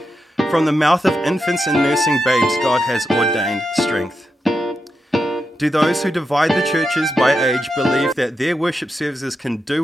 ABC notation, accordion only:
X:1
M:4/4
L:1/8
Q:1/4=177
K:Dm
V:1 name="Accordion"
z8 | f g f a a c'2 b- | b a g2 f3 z | z8 |
z6 d2 | f g a g f f2 c |]